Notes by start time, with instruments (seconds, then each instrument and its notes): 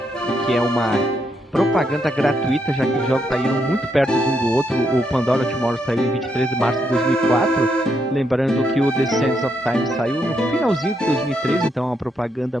Already playing: accordion C5
0.14 accordion F4 D5
0.28 nylon-string guitar C4 D4 G4
0.92 nylon-string guitar C4 D4 G4
1.55 nylon-string guitar C4 E4 G4
1.72 accordion A4
1.88 accordion C5
2.02 accordion D5
2.19 nylon-string guitar C4 E4 G4
2.35 accordion G5
2.47 accordion F#5 G5
2.82 nylon-string guitar C4 D4 G4
2.94 accordion A#4 F#5 G5
3.13 accordion A#4 G5
3.29 accordion G4 E5
3.43 nylon-string guitar C4 D4 G4, accordion G4 E5
3.55 accordion D#5
3.60 accordion E5
4.03 accordion G#5
4.07 nylon-string guitar C4 E4 G4, accordion A5
4.70 nylon-string guitar C4 E4 G4, accordion G5
4.85 accordion E5
5.01 accordion D5
5.33 nylon-string guitar C4 D4 G4
5.97 nylon-string guitar C4 D4 G4
6.22 accordion F#5
6.27 accordion G5
6.59 nylon-string guitar C4 E4 G4, accordion D#5
6.75 accordion D#5
6.90 accordion E4 C5
7.23 nylon-string guitar C4 E4 G4
7.85 nylon-string guitar C4 D4 G4
8.48 nylon-string guitar C4 E4 G4
8.63 accordion E5
8.81 accordion G5
8.95 nylon-string guitar B3 E4 G4
9.08 nylon-string guitar B3 E4 A4, accordion E5 F5
9.28 accordion E5
9.74 nylon-string guitar B3 E4 G4, accordion D5
9.90 accordion C5
10.05 accordion D5
10.22 nylon-string guitar B3 E4 G#4
10.37 nylon-string guitar B3 E4 B4
10.53 accordion E5
10.67 accordion E5
10.83 accordion G5
10.99 nylon-string guitar C4 E4 A4, accordion A5
11.15 accordion D5
11.30 accordion E5
11.48 nylon-string guitar E4 G4 B4
11.61 nylon-string guitar E4 G4 B4, accordion A5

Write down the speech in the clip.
o que é uma propaganda gratuita, já que os jogos saíram muito perto um do outro. O Pandora Tomorrow saiu em 23 de março de 2004 Lembrando que o Sands of Time saiu no finalzinho de 2013, então é uma propaganda